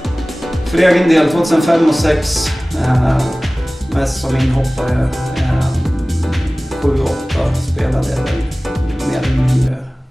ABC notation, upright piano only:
X:1
M:4/4
L:1/16
Q:"Swing 16ths" 1/4=124
K:Ador
V:1 name="Upright piano"
[DFAB]2 z [DFAB]2 z2 [DFAB]3 z2 [DFAB]2 [DFAB]2 | [CEGA]2 z [CEGA]2 z2 [CEGA]3 [CEGA] z2 [CEGB] z2 | [CEGB]2 z [CEGB]2 z2 [CEGB]3 [CEGB] z2 [CEGc] z2 | [DEGB]2 z [DEGB]2 z2 [DEGB]3 [DEGB] z2 [DEGd] z2 |
[DFAB]2 z [DFAB]2 z2 [DFAB]3 [DFAB] z2 [DFAd] z2 |]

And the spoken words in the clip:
för egen del 2005 och 2006 eh, mest som inhoppare. Eh, 7-8 spelade jag väl mer eller mindre